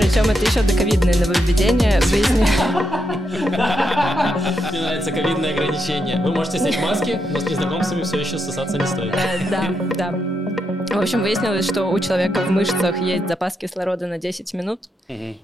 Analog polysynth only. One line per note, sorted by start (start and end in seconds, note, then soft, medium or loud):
4.02 4.12 C#3 medium
4.02 4.12 F#3 medium
4.02 4.12 F#4 medium
4.24 4.34 C#3 medium
4.24 4.34 F#3 medium
4.24 4.34 F#4 medium
5.24 5.34 C#3 medium
5.24 5.34 F#3 medium
5.24 5.34 F#4 loud
5.57 5.67 C#3 medium
5.57 5.67 F#3 medium
5.57 5.67 F#4 medium
7.58 7.67 C#3 medium
7.58 7.67 F#3 medium
7.58 7.67 F#4 medium
7.80 7.90 C#3 medium
7.80 7.90 F#3 medium
7.80 7.90 F#4 medium
8.80 8.89 C#3 medium
8.80 8.89 F#3 medium
8.80 8.89 F#4 loud
9.13 9.23 C#3 medium
9.13 9.23 F#3 medium
9.13 9.23 F#4 medium
11.13 11.23 C#3 medium
11.13 11.23 F#3 medium
11.13 11.23 F#4 medium
11.35 11.45 C#3 medium
11.35 11.45 F#3 medium
11.35 11.45 F#4 medium
12.35 12.45 C#3 medium
12.35 12.45 F#3 medium
12.35 12.45 F#4 loud
12.69 12.78 C#3 medium
12.69 12.78 F#3 medium
12.69 12.78 F#4 medium